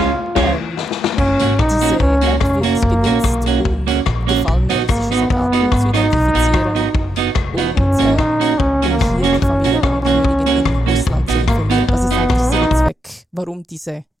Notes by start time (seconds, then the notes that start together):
Already playing: C#2 C#4 F4 G#4 C#5
0.35 C#2 G#3 C#4 F4 G#4 C#5, kick, snare, crash
0.77 snare
0.91 snare
1.04 snare
1.17 F#1 C#4, kick, crash
1.39 G#1 A#3 C#4 F#4, closed hi-hat
1.59 A#1 D#4, kick, cross-stick
1.81 A#3 C#4 F#4, closed hi-hat
2.00 C#2 C#4, muted clean electric guitar stroke, kick
2.21 A#3 C#4 F#4, closed hi-hat
2.40 F1 C#4, kick, cross-stick
2.61 A#3 C#4 F#4, closed hi-hat
2.83 F#1, kick
3.04 A#1 A#3 C#4 F#4, closed hi-hat
3.24 B1, kick, cross-stick
3.46 A#3 C#4 F#4, closed hi-hat
3.65 C#2, muted clean electric guitar stroke, kick
3.87 A#3 C#4 F#4, closed hi-hat
4.06 A#1, kick, cross-stick
4.27 A#3 C#4 F#4, closed hi-hat
4.48 B1, kick
4.70 A#1 B3 D#4 F#4, closed hi-hat
4.89 G#1 A#3, kick, cross-stick
5.11 B3 D#4 F#4, closed hi-hat
5.30 F#1 B3, muted clean electric guitar stroke, kick
5.52 B3 D#4 F#4, closed hi-hat
5.72 G#1, kick, cross-stick
5.94 B3 D#4 F#4, cross-stick, closed hi-hat
6.13 B1, kick
6.34 A#1 B3 D#4 F#4, closed hi-hat
6.54 kick, cross-stick
6.75 B3 D#4 F#4, closed hi-hat
6.95 F#1, muted clean electric guitar stroke, kick
7.16 B3 D#4 F#4, closed hi-hat
7.35 F1, kick, cross-stick
7.57 B3 D#4 F#4, closed hi-hat
7.72 D#4
7.76 F#1 C#4, kick
7.99 G#1 A#3 C#4 F#4, closed hi-hat
8.17 A#1 D#4, kick, cross-stick
8.40 A#3 C#4 F#4, closed hi-hat
8.58 C#2 C#4, muted clean electric guitar stroke, kick
8.82 A#3 C#4 F#4, closed hi-hat
8.90 A#3
9.01 F1, kick, cross-stick
9.21 A#3 C#4 F#4, closed hi-hat
9.33 cross-stick
9.40 F#1 C#4, kick
9.64 A#1 A#3 C#4 F#4, closed hi-hat
9.73 D#4
9.81 B1 C#4, kick, cross-stick
10.02 A#3 C#4, closed hi-hat
10.06 C#4 F#4
10.24 C#2, muted clean electric guitar stroke, kick
10.46 A#3 C#4 F#4, closed hi-hat
10.65 A#1, kick, cross-stick
10.86 A#3 C#4 F#4, closed hi-hat
11.07 B1, kick
11.28 A#1 B3 D#4 F#4, closed hi-hat
11.47 G#1 A#3, kick, cross-stick
11.70 B3 D#4 F#4, closed hi-hat
11.88 F#1 B3, muted clean electric guitar stroke, kick
12.10 B3 D#4 F#4, closed hi-hat
12.30 A#1, kick, cross-stick
12.52 B3 D#4 F#4, closed hi-hat
12.62 cross-stick
12.71 B1, kick